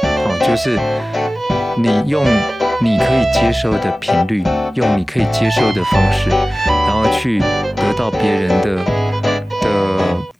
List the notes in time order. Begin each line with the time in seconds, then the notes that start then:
0.03 D2 D3 A3 C4 F#4 A4 D5
0.17 C5
0.29 D5
0.40 D3 A3 C4 F#4 A4 E5
0.64 D5
0.76 A1 D3 A3 C4 F#4 A4 C5
1.01 E4
1.13 D3 A3 C4 F#4 A4
1.38 B4
1.50 G1 G3 B3 E4 G4
1.86 G3 B3 E4 G4
2.12 C#5
2.24 D2 G3 B3 E4 G4 D5
2.51 G4
2.60 G3 B3 E4 G4 B4
2.85 E5
2.98 C2 C3 G3 B3 E4 G4
3.34 C3 G3 B3 E4 G4
3.71 G1 C3 G3 B3 E4 G4
4.08 C3 G3 B3 E4 G4
4.45 D2 D3 A3 C4 F#4 A4
4.81 D3 A3 C4 F#4 A4
5.18 A1 D3 A3 C4 F#4 A4
5.32 E5
5.45 A5
5.56 D3 A3 C4 F#4 A4 C6
5.81 B5
5.92 G1 D3 F#3 B3 D4 G4 A5
6.18 D5
6.30 D3 F#3 B3 D4 G4 F#5
6.54 A5
6.66 D2 D3 F#3 B3 D4 G4 B5
7.03 D3 F#3 B3 D4 G4
7.40 G1 D3 F#3 B3 D4 G4 D5
7.64 C5
7.77 D3 F#3 B3 D4 G4 B4
8.12 D2 D3 F#3 B3 D4 G4 A4
8.49 D3 F#3 B3 D4 G4
8.76 G4
8.86 G#1 D3 G#3 B3 E4 G#4
8.90 G#4
9.12 B4
9.23 D3 G#3 B3 E4 G#4 D5
9.50 B4
9.61 E2 D3 G#3 B3 E4 G#4
9.98 D3 G#3 B3 E4 G#4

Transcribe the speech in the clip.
好，就是你用你可以接收的频率，用你可以接收的方式，然后去得到别人的的